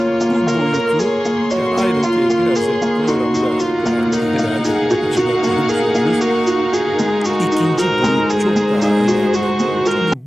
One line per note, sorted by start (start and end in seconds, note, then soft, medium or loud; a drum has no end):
0.00 0.21 A#3 medium
0.00 3.76 A#3 medium
0.00 0.47 F4 medium
0.00 0.49 F4 medium
0.00 0.25 G#4 medium
0.00 0.73 A#4 medium
0.00 0.20 C#5 medium
0.00 4.49 C#5 medium
0.00 0.32 F5 medium
0.00 3.79 C6 medium
0.21 0.36 A#3 medium
0.21 shaker soft
0.47 0.72 F4 medium
0.47 1.01 A#4 medium
0.47 shaker medium
0.73 0.97 A#4 medium
0.73 shaker medium
0.99 1.53 G#4 medium
0.99 1.24 A#4 medium
0.99 shaker medium
1.25 1.40 A#3 medium
1.25 shaker medium
1.51 2.05 F#4 medium
1.51 1.76 C#5 medium
1.51 shaker medium
1.77 2.02 A#3 medium
1.77 shaker medium
2.03 2.28 F4 medium
2.03 2.57 F4 medium
2.03 shaker medium
2.30 2.45 A#3 medium
2.30 shaker medium
2.56 3.10 G#4 medium
2.56 2.81 A#4 medium
2.56 shaker medium
2.82 3.07 A#3 medium
2.82 10.14 D#4 medium
2.82 shaker medium
3.01 10.14 A#4 medium
3.08 3.32 D#4 medium
3.08 3.62 F#4 medium
3.08 shaker medium
3.34 3.59 D#4 medium
3.34 shaker medium
3.42 7.64 F5 medium
3.60 4.05 F4 medium
3.60 3.85 F#4 medium
3.60 shaker medium
3.76 8.20 F#5 medium
3.86 4.01 A#3 medium
3.86 shaker medium
4.05 4.14 F4 medium
4.12 4.66 D#4 medium
4.12 4.37 A#4 medium
4.12 shaker medium
4.38 4.53 A#3 medium
4.38 shaker medium
4.65 4.89 D#4 medium
4.65 5.18 G#4 medium
4.65 shaker medium
4.90 5.15 F#4 medium
4.90 shaker soft
5.17 5.41 F#4 medium
5.17 5.70 F#4 medium
5.17 shaker medium
5.43 5.58 A#3 medium
5.43 shaker medium
5.69 6.22 G#4 medium
5.69 5.94 A#4 medium
5.69 shaker medium
5.95 6.20 A#3 medium
5.95 shaker medium
6.21 6.75 F#4 medium
6.21 6.46 A#4 medium
6.21 shaker medium
6.47 6.71 F#4 medium
6.47 shaker medium
6.73 6.98 F#4 medium
6.73 7.27 G#4 medium
6.73 shaker medium
6.99 10.14 G#3 medium
6.99 7.24 G#3 medium
6.99 shaker medium
7.25 7.50 D#4 medium
7.25 7.79 F#4 medium
7.25 shaker medium
7.52 7.76 D#4 medium
7.52 shaker medium
7.70 10.14 C5 medium
7.78 8.03 F#4 medium
7.78 8.32 A#4 loud
7.78 shaker medium
8.04 8.19 G#3 loud
8.04 shaker medium
8.30 8.55 G#4 medium
8.30 8.82 G#4 loud
8.30 shaker medium
8.56 8.71 G#3 medium
8.56 shaker medium
8.82 9.07 D#4 medium
8.82 9.36 G#4 loud
8.82 shaker medium
9.08 9.33 F#4 loud
9.08 shaker medium
9.34 9.59 F#4 medium
9.34 9.88 F#4 medium
9.34 shaker medium
9.59 9.75 G#3 medium
9.59 shaker medium
9.86 10.11 F#4 medium
9.86 10.14 A#4 loud
9.86 shaker medium